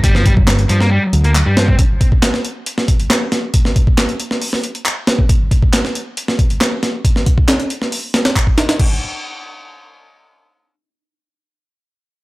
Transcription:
<<
  \new Staff \with { instrumentName = "Distorted electric guitar" } { \clef bass \time 4/4 \key g \minor \tempo 4 = 137 g16 f16 g16 r8. f16 bes16 g16 r8 bes16 r16 g16 f16 c'16 | r1 | r1 | r1 |
r1 | r1 | r1 | }
  \new Staff \with { instrumentName = "Picked electric bass" } { \clef bass \time 4/4 \key g \minor g,,8. g,,8. g,8. r16 d,8. g,8. | r1 | r1 | r1 |
r1 | r1 | r1 | }
  \new DrumStaff \with { instrumentName = "Drums" } \drummode { \time 4/4 <hh bd>16 sn16 <hh bd>16 bd16 <hc hh sn>16 hh16 hh16 sn16 r8 hh16 hh16 <hc hh>8 <hh sn>16 bd16 | <hh bd>8 <hh bd>16 bd16 <hc hh sn>16 sn16 hh8 hh16 sn16 <hh bd>16 hh16 <hc hh sn>8 <hh sn>8 | <hh bd>16 sn16 <hh bd>16 bd16 <hc hh sn>16 hh16 hh16 sn16 hho16 sn16 hh16 hh16 <hc hh>8 <hh sn>16 bd16 | <hh bd>8 <hh bd>16 bd16 <hc hh sn>16 sn16 hh8 hh16 sn16 <hh bd>16 hh16 <hc hh sn>8 <hh sn>8 |
<hh bd>16 sn16 <hh bd>16 bd16 <hc hh sn>16 hh16 hh16 sn16 hho8 <hh sn>16 <hh sn>16 <hc hh bd>16 bd16 <hh sn>16 <hh sn>16 | <cymc bd>4 r4 r4 r4 | r4 r4 r4 r4 | }
>>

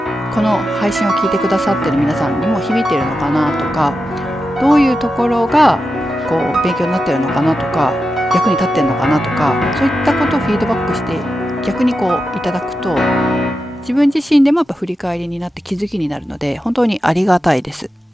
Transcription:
\new Staff \with { instrumentName = "Grand piano" } { \time 3/4 \key b \major \tempo 4 = 99 << { r4. r16 cis'''8 r8. | r4. r16 cis'''16 r8. e'16 | r4. r16 cis'''8 r8. | r4. r16 dis'''8 r8. |
r4. r16 cis'''8 r8. | r8. fis'16 r8. e'16 r8. fis'16 | r4. r16 dis'''8 r8. | <b,, fis, fis b dis' fis'>8 r2 r8 | } \\ { b,,16 b,16 cis'16 e'16 cis''16 e'16 e''8 cis''16 e'16 cis'16 b,16 | ais,,16 ais,16 cis'16 fis'16 cis''16 fis'16 fis''8 gis,,16 gis,16 b8 | fis,,16 cis,16 ais16 fis'16 cis''16 ais'16 fis''8 ais'16 cis''16 fis'16 ais16 | b,,16 fis,16 b16 fis'16 dis''16 b'16 fis''8 b'16 dis''16 fis'16 b16 |
ais,,16 ais,16 cis'16 fis'16 cis''16 fis'16 fis''8 cis''16 fis'16 cis'16 ais,16 | a,,16 a,16 b8 g,,16 g,16 b8 fis,,16 cis,16 ais8 | b,,16 fis,16 b16 fis'16 dis''16 b'16 fis''8 b'16 dis''16 fis'16 b16 | r2. | } >> }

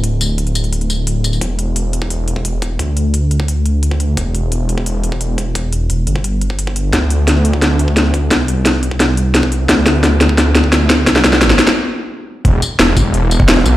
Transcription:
<<
  \new Staff \with { instrumentName = "Detuned saw bass" } { \clef bass \time 4/4 \key e \minor \tempo 4 = 174 d,,1 | e,,1 | d,1 | e,,1 |
e,,4 e,,8 g,,2~ g,,8 | d,1 | c,1 | d,1 |
c,4. r2 r8 | e,,8 r8 e,,2~ e,,8 b,,8 | }
  \new DrumStaff \with { instrumentName = "Drums" } \drummode { \time 4/4 hh8 <hh tamb>8 hh16 hh16 <hh tamb>16 hh16 hh16 hh16 <hh tamb>8 hh8 <hh tamb>16 tamb16 | <hh bd>8 hh8 hh8 hh16 bd16 hh8 hh16 bd16 hh8 <hh bd>8 | <hh bd>8 hh8 hh8 hh16 bd16 hh8 hh8 hh16 bd16 hh8 | <hh bd>8 hh8 hh8 hh16 bd16 hh8 hh16 bd16 hh8 <hh bd>8 |
<hh bd>8 hh8 hh8 hh16 bd16 hh8 hh16 bd16 hh16 bd16 hh8 | <hh bd sn>8 hh8 <hh sn>8 hh16 bd16 <hh sn>8 hh16 bd16 <hh sn>8 <hh bd>8 | <hh bd sn>8 hh8 <hh sn>8 hh16 bd16 <hh sn>8 hh8 <hh sn>16 bd16 hh8 | <hh bd sn>8 <hh sn>8 <hh sn>8 <hh sn>16 bd16 <hh sn>8 <hh sn>16 bd16 <hh sn>8 <hh bd sn>8 |
<hh bd sn>16 sn16 <hh sn>16 sn16 <hh sn>16 sn16 <hh sn>16 <hh bd sn>16 r4 r4 | <hh bd>8 <hh tamb>8 <hh sn>8 <hh bd tamb>8 hh8 <hh tamb>16 <bd ss>16 <hh sn>16 ss16 <hh tamb>8 | }
>>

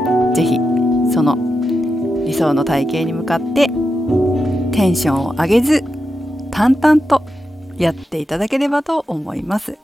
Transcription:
<<
  \new Staff \with { instrumentName = "Felt piano" } { \time 4/4 \key b \minor \tempo 4 = 60 <fis' fis''>2. r4 | <b,, fis, fis b d' fis'>1 | }
  \new Staff \with { instrumentName = "Felt piano" } { \time 4/4 \key b \minor \tuplet 3/2 { b,8 e'8 b8 a8 b8 e'8 g8 e'8 b8 a8 b8 e'8 } | r1 | }
>>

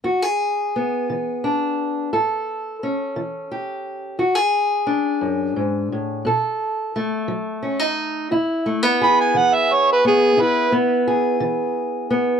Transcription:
<<
  \new Staff \with { instrumentName = "Harmonica" } { \time 12/8 \key e \mixolydian \tempo 4. = 58 r1. | r1. | r4 b''16 gis''16 fis''16 e''16 cis''16 b'16 gis'8 b'8 r2 r8 | }
  \new Staff \with { instrumentName = "Steel-string acoustic guitar" } { \time 12/8 \key e \mixolydian << { fis'16 gis'8. b4 d'4 a'4 cis'4 g'4 | fis'16 gis'8. d'2 a'4 a4 cis'16 dis'8. | e'8 a16 b16 gis'4. b8 e'8 b8 gis'4. b8 | } \\ { e,4 r8 e4 r8 a,4 r8 e4 r8 | e,4 r8 fis,8 gis,8 a,8 b,4 r8 fis4 r8 | e,4 r8 e4 r8 e,4 r8 e4 r8 | } >> }
>>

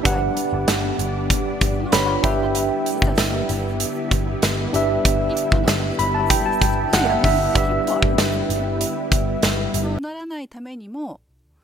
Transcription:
<<
  \new Staff \with { instrumentName = "Tine electric piano" } { \time 4/4 \key e \dorian \tempo 4 = 96 << { r2. b''8 g''8 | r1 | r4. b''16 a''16 g''16 a''16 g''8 fis''16 e''16 e''8 | r1 | } \\ { <d' g' b' fis''>2. <d' g' b' cis''>8 <d' g' b' e''>8~ | <d' g' b' e''>2.~ <d' g' b' e''>8 <d' g' b' e''>8~ | <d' g' b' e''>2.~ <d' g' b' e''>8 r8 | <d' g' b' e''>1 | } >> }
  \new Staff \with { instrumentName = "String machine" } { \time 4/4 \key e \dorian << { d'2.~ d'8 e'8~ | e'1~ | e'1~ | e'1 | } \\ { <d g b>1~ | <d g b>1~ | <d g b>1~ | <d g b>1 | } >> }
  \new Staff \with { instrumentName = "Picked electric bass" } { \clef bass \time 4/4 \key e \dorian g,,8 r16 g,,16 g,,8 g,,8. r16 g,,8 g,,8 g,,8~ | g,,8 r16 g,,16 g,,8 g,,8. r16 g,,8 g,,8 g,,8 | g,,8 r16 g,,16 g,,8 g,,8. r16 g,,8 g,,8 g,,8 | g,,8 r16 g,,16 g,,8 g,,8. r16 g,,8 g,,8 g,,8 | }
  \new DrumStaff \with { instrumentName = "Drums" } \drummode { \time 4/4 <hh bd>8 hh8 <hh sn>8 hh8 <hh bd>8 <hh bd>8 <hh sn>8 <hh bd>8 | hh8 hh16 bd16 <hh sn>8 hh8 hh8 <hh bd>8 <hh sn>8 hh8 | <hh bd>8 hh16 bd16 <hh sn>8 hh8 <hh bd>8 <hh bd>8 <hh sn>8 <hho bd>8 | <hh bd>8 hh16 bd16 <hh sn>8 hh8 hh8 <hh bd>8 <hh sn>8 hh8 | }
>>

